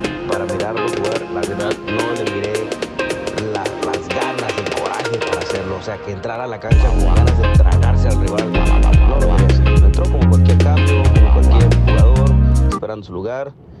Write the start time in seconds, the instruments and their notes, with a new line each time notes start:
Already playing: analog synth pad F2 C3 G#3, ambient pad F4 C5 G#5
0.04 clean electric guitar D#4 F4 G#4 C5, analog synth pad F4, kick, snare, closed hi-hat, shaker
0.32 synth pluck C5, snare, shaker
0.49 synth pluck C5, closed hi-hat, shaker
0.60 kick, snare, closed hi-hat, shaker
0.77 clean electric guitar D#4 F4 G#4 C5, synth pluck G#4
0.88 snare, shaker
0.93 snare
0.97 snare
1.05 snare, closed hi-hat, shaker
1.06 snare
1.12 snare
1.15 kick, snare, closed hi-hat, shaker
1.43 snare, shaker
1.60 closed hi-hat, shaker
1.71 kick, snare, closed hi-hat, shaker
1.88 clean electric guitar D#4 F4 G#4 C5
1.98 clean electric guitar D#4 F4 G#4 C5, snare, shaker
2.16 closed hi-hat, shaker
2.26 analog synth pad C2 A#3 D#4, ambient pad C4, clean electric guitar D#4 G4 A#4 C5, kick, snare, closed hi-hat, shaker
2.41 ambient pad G4, snare
2.55 snare, shaker
2.72 snare, closed hi-hat, shaker
2.82 kick, snare, closed hi-hat, shaker
2.99 clean electric guitar D#4 G4 A#4 C5, synth pluck C5, snare
3.10 snare, shaker
3.27 snare, closed hi-hat, shaker
3.31 ambient pad D#5
3.38 kick, snare, closed hi-hat, shaker
3.55 snare
3.65 snare, shaker
3.82 synth pluck G4, snare, closed hi-hat, shaker
3.93 kick, snare, closed hi-hat, shaker
4.10 clean electric guitar D#4 G4 A#4 C5, snare
4.21 clean electric guitar D#4 G4 A#4 C5, snare, shaker
4.38 snare, closed hi-hat, shaker
4.49 clean electric guitar D#4 G4 A#4 C5, kick, snare, closed hi-hat, shaker
4.58 snare
4.66 snare
4.72 snare
4.76 snare, shaker
4.86 snare
4.94 closed hi-hat, shaker
5.00 snare
5.04 synth pluck A#4, kick, snare, closed hi-hat, shaker
5.14 snare
5.21 clean electric guitar D#4 G4 A#4 C5, synth pluck A#4, snare
5.27 snare
5.32 synth pluck A#4, snare, shaker
5.41 snare
5.49 synth pluck A#4, snare, closed hi-hat, shaker
5.55 snare
6.71 wobble bass F1, analog synth pad F3 C4 D#4 G#4, clean electric guitar D#4 F4 G#4 C5, kick, closed hi-hat, crash, shaker
6.99 shaker
7.16 fm bass D#1, snare, closed hi-hat, shaker
7.27 snare, closed hi-hat, shaker
7.43 clean electric guitar D#4 F4 G#4 C5, synth pluck C5
7.55 kick, shaker
7.72 fm bass F1, closed hi-hat, shaker
7.83 closed hi-hat, shaker
8.11 shaker
8.27 closed hi-hat, shaker
8.37 snare, closed hi-hat, shaker
8.55 wobble bass D#1, clean electric guitar D#4 F4 G#4 C5
8.65 wobble bass G#1, clean electric guitar D#4 F4 G#4 C5, shaker
8.83 closed hi-hat, shaker
8.93 wobble bass F1, clean electric guitar D#4 F4 G#4 C5, kick, closed hi-hat, shaker
9.21 synth pluck C5, shaker
9.38 fm bass C2, synth pluck C5, snare, closed hi-hat, shaker
9.49 snare, closed hi-hat, shaker
9.66 clean electric guitar D#4 F4 G#4 C5, synth pluck G#4
9.77 kick, shaker
9.94 fm bass B1, closed hi-hat, shaker
10.05 closed hi-hat, shaker
10.21 fm bass F2
10.33 shaker
10.49 snare, closed hi-hat, shaker
10.60 snare, closed hi-hat, shaker
10.77 clean electric guitar D#4 F4 G#4 C5
10.87 clean electric guitar D#4 F4 G#4 C5, shaker
11.05 fm bass D#1, snare, closed hi-hat, shaker
11.15 wobble bass C2, analog synth pad C3 G3 A#3, clean electric guitar D#4 G4 A#4 C5, kick, closed hi-hat, shaker
11.43 shaker
11.60 fm bass A#1, snare, closed hi-hat, shaker
11.71 snare, closed hi-hat, shaker
11.88 clean electric guitar D#4 G4 A#4 C5, synth pluck C5
11.98 kick, shaker
12.16 fm bass C2, closed hi-hat, shaker
12.27 closed hi-hat, shaker
12.55 shaker
12.72 synth pluck G4, closed hi-hat, shaker